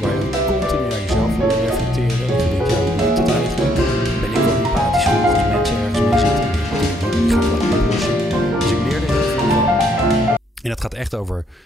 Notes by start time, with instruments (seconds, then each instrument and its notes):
0.03 upright bass C2, grand piano D3 B3 C4 E4 G4 C5, kick, ride
0.21 ride
0.33 grand piano G4 B4 E5, hi-hat pedal, ride
0.62 upright bass G1, grand piano G4 B4 D5, kick, ride
0.91 hi-hat pedal, ride
1.09 upright bass G1, grand piano E3 A3 C#4 F#4 A4 D#5, kick, ride
1.21 upright bass F#1
1.40 grand piano E4 A4 C#5
1.50 hi-hat pedal, ride
1.68 grand piano F#4 A4 D#5, ride
1.79 upright bass B1, kick, ride
2.10 hi-hat pedal, ride
2.28 grand piano E3 G#3 C#4 F#4 G#4 C#5, ride
2.39 upright bass E2, kick, ride
2.49 upright bass C#2
2.58 upright bass B1, grand piano F#4 G#4 B4
2.69 upright bass F#2, grand piano E3 G#3 C#4 F#4, kick, hi-hat pedal, ride
2.87 ride
2.98 upright bass D#2, grand piano G#4 C#5 E5, kick, ride
3.16 grand piano E3 G#3 C#4 F#4
3.28 upright bass C#2, grand piano F#4 G#4 D#5, kick, hi-hat pedal, ride
3.46 muted upright bass stroke, ride
3.57 upright bass C2, grand piano C#3 A#3 C4 E4 A#4 C#5, kick, ride
3.75 grand piano E4 G4 C5, kick, crash
3.87 upright bass A#1, hi-hat pedal
4.05 ride
4.17 upright bass G1, kick
4.34 grand piano C#3 A#3 C4 E4 G4 A#4 E5, ride
4.46 upright bass E1, kick, hi-hat pedal
4.65 grand piano A#5, muted upright bass stroke, ride
4.76 upright bass F1, grand piano C5 D#5 G#5, kick, ride
4.94 grand piano F5
5.06 upright bass G#1, grand piano D#3 G#3 C4 F4 G5, kick, hi-hat pedal, ride
5.23 grand piano G#4 C5 F5, muted upright bass stroke
5.35 upright bass C2, kick, ride
5.53 grand piano G#4 C5 D#5
5.65 upright bass D#2, kick, hi-hat pedal, ride
5.94 upright bass A#2, grand piano F4 G#4 D5, kick, ride
6.12 grand piano G#4 D5 F5, kick, crash
6.23 upright bass G2, grand piano D3 G#3 C4 G4, hi-hat pedal
6.42 ride
6.53 upright bass G#2, kick, ride
6.63 snare
6.71 grand piano D3 G#3 C4 A#4, muted upright bass stroke, snare
6.82 upright bass F2, kick, hi-hat pedal, ride
7.00 grand piano F4 G4 C5, ride
7.12 upright bass D#2, kick, ride
7.31 grand piano D4 G4 A#4
7.42 upright bass D2, kick, hi-hat pedal, ride
7.60 grand piano D#3 G3 D4 F4, snare, ride
7.72 upright bass A#1, grand piano G4 A#4 D#5, kick, ride
7.90 snare
8.01 upright bass A1, grand piano F4 G4 D5, kick, hi-hat pedal, ride
8.19 ride
8.31 upright bass G1, grand piano D3 G3 A#3 F4 C5, kick, ride
8.52 grand piano D4 F4 A#4
8.61 upright bass F1, kick, hi-hat pedal, ride
8.91 upright bass C2, kick, ride
9.09 grand piano G4 A#4 D5, kick, crash
9.21 upright bass G1, hi-hat pedal
9.38 grand piano D3 A3 C4 F4 A#5, ride
9.49 upright bass F1, grand piano C5 D5 A5, kick, ride
9.68 grand piano F5
9.79 upright bass A1, grand piano G5, kick, hi-hat pedal, ride
9.97 grand piano D3 A3 C4 F4 A4 C5 E5, kick, ride
10.10 upright bass B1, kick, ride
10.27 grand piano A4 D5 F5, muted upright bass stroke